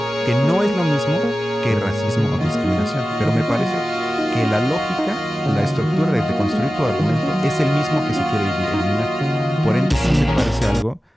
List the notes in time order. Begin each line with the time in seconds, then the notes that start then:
Already playing: A#2 A#3 G#4 A#4 C#5
0.43 A#3
0.67 G#3
1.24 A#3
1.71 G#2
2.07 A#2
2.18 C#3
2.41 D#3 F#3 F4 F#4 D#5 F5
2.54 A#3
2.65 D#4
2.78 G#3
3.25 D#3
3.35 D#3
3.48 C#4
3.58 F#3
4.19 D#4
4.42 C#4
4.99 D#4
5.46 C#3
5.83 D#3
5.93 F#3
6.16 D#3 F4 F#4 D#5
6.29 A#3
6.40 D#4
6.53 G#3
7.00 D#3
7.10 D#3
7.23 C#4
7.33 F#3
7.93 D#4
8.17 C#4
8.74 D#4
9.21 C#3
9.57 D#3
9.67 F#3
9.90 A#1 A#2 A#3 C#4 F4 G#4 A#4 C#5, kick, closed hi-hat, crash
10.04 F3, snare
10.14 A#3, closed hi-hat
10.27 D#3 C#4 G#4 A#4
10.38 snare, closed hi-hat
10.61 C#4 G#4 A#4, closed hi-hat
10.74 A#2, closed hi-hat